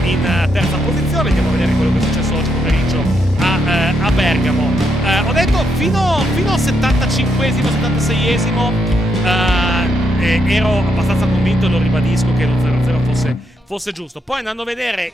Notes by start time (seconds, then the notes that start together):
Already playing: E1 E2 B2 E3
0.25 B0 B1 F#2, open hi-hat
0.60 D1 D2 A2 D3, snare, open hi-hat
0.96 open hi-hat
1.30 B0 B1 F#2 B2, kick, open hi-hat
1.66 open hi-hat
2.00 D1 D2 A2 D3, snare, open hi-hat
2.35 open hi-hat
2.69 E1 E2 B2 E3, kick, open hi-hat
3.03 B0 B1 F#2, open hi-hat
3.38 D1 D2 A2 D3, snare, open hi-hat
3.74 open hi-hat
4.07 B0 B1 F#2 B2, kick, open hi-hat
4.44 open hi-hat
4.78 D1 D2 A2 D3, snare, open hi-hat
5.13 open hi-hat
5.47 E1 E2 B2 E3, kick, open hi-hat
5.82 B0 B1 F#2, open hi-hat
6.18 D1 D2 A2 D3, snare, open hi-hat
6.54 open hi-hat
6.89 B0 B1 F#2 B2, kick, open hi-hat
7.26 open hi-hat
7.62 D1 D2 A2 D3, snare, open hi-hat
7.98 open hi-hat
8.34 A1 A2 E3 A3, high tom
8.54 high tom
8.92 kick
9.14 snare
9.47 B0 B1 F#2 B2, kick, crash